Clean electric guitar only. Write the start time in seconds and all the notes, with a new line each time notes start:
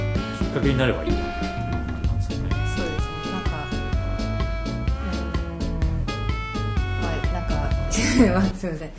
0.15 A3 C#4 E4 A4
0.41 A3 C#4 E4 A4
0.62 A3 C#4 E4 A4
1.10 G#3 C#4 F4 G#4
2.30 A3 C#4 E4 A4
2.77 A3 C#4 E4 A4
3.25 A3 C#4 E4 A4
3.72 A3 C#4 E4 A4
4.18 A3 C#4 E4 A4
4.65 A3 C#4 E4 A4
5.13 A3 C#4 E4 A4
5.60 A3 C#4 E4 A4
6.07 A3 D4 E4 A4
6.54 A3 D4 E4 A4
7.02 A3 D4 E4 A4
7.49 A3 D4 E4 A4
7.97 A3 D4 E4 A4
8.43 A3 D4 E4 A4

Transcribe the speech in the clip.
きっかけになればいいなそうですね。なんかうんまあなんか すみません。